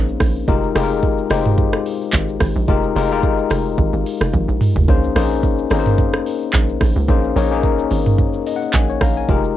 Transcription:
Already playing: log drum bass A#1, tine electric piano A#3 C4 C#4 D#4 G#4 A#4 C5
0.09 shaker
0.20 log drum bass A#1, kick, cross-stick, open hi-hat, shaker
0.35 shaker
0.48 log drum bass F1, tine electric piano G#3 D#4 F4 G4 A#4, kick, shaker
0.63 shaker
0.75 log drum bass F1, tine electric piano G#3 D#4 F4 G4 G#4, cross-stick, open hi-hat, shaker
0.83 tine electric piano A#4
1.03 kick, shaker
1.18 shaker
1.30 log drum bass F1, tine electric piano G#3 D#4 F4 G4 C5, cross-stick, open hi-hat, shaker
1.45 mid tom, shaker
1.58 kick, shaker
1.73 cross-stick, shaker
1.86 open hi-hat, shaker
2.01 shaker
2.13 log drum bass G#1, kick, clap, shaker
2.29 shaker
2.40 log drum bass G#1, kick, cross-stick, open hi-hat, shaker
2.56 log drum bass A#1, shaker
2.68 log drum bass F1, tine electric piano G#3 D#4 F4 G4 A#4, kick, shaker
2.83 shaker
2.96 log drum bass F1, tine electric piano G#3 D#4 F4 G4 A#4, open hi-hat, shaker
3.11 tine electric piano G#3 D#4 F4 G4 A#4, shaker
3.23 kick, shaker
3.38 shaker
3.50 log drum bass F1, cross-stick, open hi-hat, shaker
3.65 shaker
3.78 log drum bass G#1, kick, shaker
3.93 log drum bass G#1, shaker
4.06 open hi-hat, shaker
4.21 log drum bass F1, cross-stick, shaker
4.33 log drum bass G#1, kick, high tom, shaker
4.48 log drum bass A#1, shaker
4.61 mid tom, open hi-hat, shaker
4.76 log drum bass F1, floor tom, shaker
4.88 log drum bass A#1, tine electric piano A#3 C#4 D#4 G#4 C5, kick, shaker
5.04 shaker
5.16 log drum bass A#1, tine electric piano A#3 C#4 D#4 G#4 C5, cross-stick, open hi-hat, shaker
5.43 kick, shaker
5.58 shaker
5.71 log drum bass G#1, tine electric piano A#3 C#4 D#4 G#4 A#4, cross-stick, open hi-hat, shaker
5.79 tine electric piano C5
5.86 mid tom, shaker
5.98 kick, shaker
6.13 cross-stick, shaker
6.26 open hi-hat, shaker
6.42 shaker
6.53 log drum bass A#1, kick, clap, shaker
6.69 shaker
6.81 log drum bass A#1, kick, cross-stick, open hi-hat, shaker
6.96 log drum bass C#2, shaker
7.08 log drum bass A#1, tine electric piano A#3 C#4 D#4 G#4 C5, kick, shaker
7.24 shaker
7.36 log drum bass A#1, tine electric piano A#3 C#4 D#4 G#4 C#5, open hi-hat, shaker
7.51 tine electric piano A#3 C#4 D#4 G#4 A#4
7.63 kick, shaker
7.79 shaker
7.91 log drum bass G#1, open hi-hat, shaker
8.06 mid tom, shaker
8.18 kick, shaker
8.34 shaker
8.47 tine electric piano D#5, open hi-hat, shaker
8.56 tine electric piano F#5
8.62 shaker
8.73 log drum bass A#1, tine electric piano G#5, kick, clap, shaker
8.89 tine electric piano C#5, shaker
9.01 log drum bass A#1, tine electric piano F5 A#5, kick, cross-stick, open hi-hat, shaker
9.16 tine electric piano G#5, shaker
9.29 log drum bass F1, tine electric piano G#3 D#4 F4 G4 A#4, kick, shaker
9.44 shaker

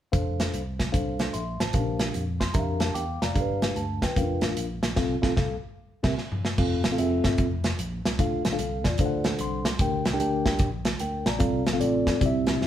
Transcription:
0.12 fingered electric bass F1, tine electric piano D4 A4 C5 F5, kick, closed hi-hat
0.40 snare, closed hi-hat
0.54 fingered electric bass C2, closed hi-hat
0.79 kick, snare, closed hi-hat
0.92 fingered electric bass C2, tine electric piano D4 A4 C5 F5, kick, closed hi-hat
1.19 snare, closed hi-hat
1.33 fingered electric bass A#1, tine electric piano E5 C6, closed hi-hat
1.60 fingered electric bass A1, tine electric piano C5 A5, snare, closed hi-hat
1.73 fingered electric bass A#1, tine electric piano A#2 C#4 G4 A#4 F5, kick, closed hi-hat
1.78 tine electric piano D4
1.99 snare, closed hi-hat
2.14 fingered electric bass F2, closed hi-hat
2.40 tine electric piano C6, kick, snare, closed hi-hat
2.54 fingered electric bass F2, tine electric piano D4 G4 A#4 E5 A#5, kick, closed hi-hat
2.59 tine electric piano F5
2.80 tine electric piano A5, snare, closed hi-hat
2.94 fingered electric bass E2, tine electric piano F5 G5 D6, closed hi-hat
3.22 fingered electric bass F1, tine electric piano D5 F5 A#5, snare, closed hi-hat
3.35 fingered electric bass G1, tine electric piano G2 D4 G4 A4 F5, kick, closed hi-hat
3.40 tine electric piano B4
3.62 snare, closed hi-hat
3.76 fingered electric bass D2, tine electric piano A5, closed hi-hat
4.02 tine electric piano B4 G5, kick, snare, closed hi-hat
4.16 fingered electric bass F1, tine electric piano C#4 F4 A#4 F5, kick, closed hi-hat
4.21 tine electric piano D4
4.41 fingered electric bass A1, snare, closed hi-hat
4.57 fingered electric bass A#1, closed hi-hat
4.83 fingered electric bass A#1, snare, closed hi-hat
4.96 fingered electric bass C2, tine electric piano C3 C4 F4 A4 F5, kick, snare, crash
5.22 fingered electric bass C2, tine electric piano C3 C4 F4 A4 F5, kick, snare
5.37 fingered electric bass C2, tine electric piano A4 F5, kick, snare
6.03 fingered electric bass C2, tine electric piano C3 C4 G4 A#4 E5, kick, snare, crash
6.18 snare
6.32 mid tom
6.45 snare
6.58 fingered electric bass F1, tine electric piano C4 F4 A4 F5, kick, crash
6.84 fingered electric bass A1, snare, closed hi-hat
6.92 tine electric piano C4 F4 A4 F5
6.98 fingered electric bass F1, tine electric piano C4 F4 G#4 E5, closed hi-hat
7.03 tine electric piano A4
7.24 fingered electric bass G1, kick, snare, closed hi-hat
7.38 fingered electric bass F1, kick, closed hi-hat
7.64 snare, closed hi-hat
7.79 fingered electric bass A#1, closed hi-hat
8.05 fingered electric bass C2, snare, closed hi-hat
8.19 fingered electric bass D2, tine electric piano D3 D4 F4 A4 F5, kick, closed hi-hat
8.45 fingered electric bass A#1, snare, closed hi-hat
8.52 tine electric piano D4 F4 A4 F5
8.59 fingered electric bass C2, tine electric piano A4 F5, closed hi-hat
8.84 fingered electric bass E2, tine electric piano F4 D5, kick, snare, closed hi-hat
8.98 fingered electric bass D2, tine electric piano D3 D4 A4 C5 F5, kick, closed hi-hat
9.06 tine electric piano F#5
9.24 snare, closed hi-hat
9.39 fingered electric bass C2, tine electric piano C6, closed hi-hat
9.65 snare, closed hi-hat
9.79 fingered electric bass D2, tine electric piano D3 D4 G4 A#4 G5, kick, closed hi-hat
10.05 fingered electric bass C2, snare, closed hi-hat
10.13 tine electric piano D4 G4 A#4 G5
10.20 fingered electric bass D2, tine electric piano D4 G4 A#4 G5, closed hi-hat
10.46 fingered electric bass C2, kick, snare, closed hi-hat
10.59 fingered electric bass A#1, kick, closed hi-hat
10.85 snare, closed hi-hat
10.99 fingered electric bass D2, tine electric piano A#4 G5, closed hi-hat
11.26 fingered electric bass A#1, tine electric piano D5 A#5, snare, closed hi-hat
11.39 fingered electric bass C2, tine electric piano C3 C4 F4 A4 F5, kick, closed hi-hat
11.66 fingered electric bass A#1, snare, closed hi-hat
11.73 tine electric piano C4 F4 A4 F5
11.80 fingered electric bass A1, tine electric piano C4 F4 A4 D5, closed hi-hat
12.07 kick, snare, closed hi-hat
12.20 fingered electric bass C2, tine electric piano C3 C4 E4 G4 D5, kick, closed hi-hat
12.26 tine electric piano E5
12.47 snare, closed hi-hat
12.61 fingered electric bass F1, snare

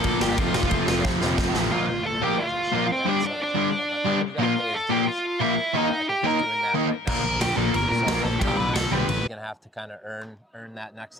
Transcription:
Already playing: lead electric guitar A4 A5
0.04 picked electric bass A#1, overdriven electric guitar A#2 F3 A#3, kick, ride
0.20 picked electric bass G1, overdriven electric guitar A#2 F3 A#3, lead electric guitar G4 G5, snare
0.38 picked electric bass F1, overdriven electric guitar F2 C3 F3, lead electric guitar F4 F5, kick, ride
0.53 picked electric bass F1, overdriven electric guitar F2 C3 F3, snare
0.63 kick
0.70 picked electric bass F1, overdriven electric guitar F2 C3 F3, kick, ride
0.88 picked electric bass F1, overdriven electric guitar F2 C3 F3, snare
1.05 picked electric bass F1, overdriven electric guitar F2 C3 F3, kick, snare
1.21 picked electric bass F1, overdriven electric guitar F2 C3 F3, snare
1.38 picked electric bass F1, overdriven electric guitar F2 C3 F3, kick, snare
1.54 picked electric bass A1, overdriven electric guitar F2 C3 F3, snare
1.71 overdriven electric guitar A#2 F3 A#3, lead electric guitar F4 F5
2.05 lead electric guitar A4 A5
2.21 overdriven electric guitar A#2 F3 A#3, lead electric guitar G4 G5
2.39 lead electric guitar F4 F5
2.72 overdriven electric guitar A#2 F3 A#3
2.91 lead electric guitar C4 C5
3.05 overdriven electric guitar G2 D3 G3, lead electric guitar D4
3.09 lead electric guitar D5
3.25 lead electric guitar D4 D5
3.42 lead electric guitar D4 D5
3.55 overdriven electric guitar G2 D3 G3
4.06 overdriven electric guitar G2 D3 G3
4.39 overdriven electric guitar A#2 F3 A#3, lead electric guitar F4
4.44 lead electric guitar F5
4.74 lead electric guitar A4 A5
4.90 overdriven electric guitar A#2 F3 A#3, lead electric guitar G4 G5
5.07 lead electric guitar F4 F5
5.40 overdriven electric guitar A#2 F3 A#3, lead electric guitar E4 E5
5.74 overdriven electric guitar D#3 A#3 D#4, lead electric guitar D#4 D#5
6.09 lead electric guitar G4 G5
6.23 overdriven electric guitar D#3 A#3 D#4, lead electric guitar A#4 A#5
6.74 overdriven electric guitar D#3 A#3 D#4
7.07 picked electric bass A#1, overdriven electric guitar A#2 F3 A#3, lead electric guitar A#4 A#5, kick, crash
7.24 picked electric bass A#1
7.40 picked electric bass A#1, lead electric guitar G4 G5, snare, ride
7.56 picked electric bass A#1, overdriven electric guitar A#2 F3 A#3, lead electric guitar A4 A5
7.74 picked electric bass G1, lead electric guitar A#4 A#5, ride
7.89 picked electric bass A#2, lead electric guitar A#4 A#5
8.06 picked electric bass A#1, overdriven electric guitar A#2 F3 A#3, snare, ride
8.23 picked electric bass A#1, lead electric guitar A4 A5
8.39 picked electric bass B1, overdriven electric guitar G2 D3 G3, lead electric guitar G4 G5, kick, ride
8.57 picked electric bass B1, lead electric guitar B4 B5
8.73 picked electric bass B1, lead electric guitar A4 A5, snare, ride
8.91 picked electric bass B1, overdriven electric guitar G2 D3 G3, lead electric guitar B4 B5
9.08 picked electric bass A1, ride
9.25 picked electric bass B2

